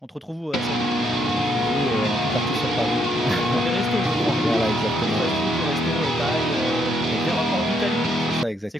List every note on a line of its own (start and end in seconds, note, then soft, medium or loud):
0.54 1.34 B2 medium
0.54 1.03 D#3 medium
0.54 1.04 A3 medium
0.54 1.05 B3 medium
0.54 1.05 F#4 medium
1.04 1.54 D#3 medium
1.04 1.30 A3 medium
1.04 1.29 B3 medium
1.04 1.28 F#4 medium
1.29 2.04 A3 soft
1.29 2.06 B3 medium
1.29 2.05 F#4 medium
2.04 2.53 B2 medium
2.04 2.54 D#3 medium
2.04 2.31 A3 medium
2.04 2.31 B3 medium
2.04 2.29 F#4 medium
2.30 2.54 A3 medium
2.30 2.56 B3 medium
2.30 2.55 F#4 medium
2.55 3.30 B2 medium
2.55 3.03 D#3 medium
2.55 3.04 A3 medium
2.55 3.05 B3 medium
2.55 3.05 F#4 medium
3.04 3.54 D#3 medium
3.04 3.31 A3 medium
3.04 3.31 B3 medium
3.04 3.29 F#4 medium
3.30 4.04 A3 soft
3.30 4.06 B3 medium
3.30 4.05 F#4 medium
4.04 4.52 B2 medium
4.04 4.53 D#3 medium
4.04 4.30 A3 medium
4.04 4.30 B3 medium
4.04 4.28 F#4 medium
4.29 4.54 A3 medium
4.29 4.54 B3 medium
4.29 4.53 F#4 medium
4.53 6.03 E2 medium
4.53 5.29 B2 medium
4.53 5.03 E3 medium
4.53 5.03 G#3 medium
4.53 5.04 B3 medium
4.53 5.04 E4 medium
5.03 5.30 E3 medium
5.03 5.29 G#3 medium
5.03 5.28 B3 medium
5.03 5.28 E4 medium
5.28 6.03 E3 medium
5.28 6.03 G#3 medium
5.28 6.05 B3 medium
5.28 6.04 E4 medium
6.03 6.52 E2 medium
6.03 6.52 B2 medium
6.03 6.30 E3 medium
6.03 6.29 G#3 medium
6.03 6.29 B3 medium
6.03 6.27 E4 medium
6.29 6.53 E3 medium
6.29 6.53 G#3 medium
6.29 6.54 B3 medium
6.29 6.54 E4 medium
6.53 7.29 E2 medium
6.53 7.29 B2 medium
6.53 7.01 E3 medium
6.53 7.03 G#3 medium
6.53 7.04 B3 medium
6.53 7.04 E4 medium
7.03 7.28 E3 medium
7.03 7.28 G#3 medium
7.03 7.28 B3 medium
7.03 7.27 E4 medium
7.28 8.04 E3 medium
7.28 8.04 G#3 soft
7.28 8.05 B3 medium
7.28 8.04 E4 medium
8.04 8.43 E2 medium
8.04 8.43 B2 medium
8.04 8.30 E3 medium
8.04 8.30 G#3 medium
8.04 8.30 B3 medium
8.04 8.28 E4 medium
8.29 8.43 E3 medium
8.29 8.43 G#3 medium
8.29 8.43 B3 medium
8.29 8.43 E4 medium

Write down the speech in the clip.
On te retrouve où Hassan? On me retrouve où Euh, un peu partout sur Paris. Dans des restos je crois. Voilà, Du exactement. fast-food, du resto, euh, taille, euh, vers Porte d'Italie. C'est ça, exactement.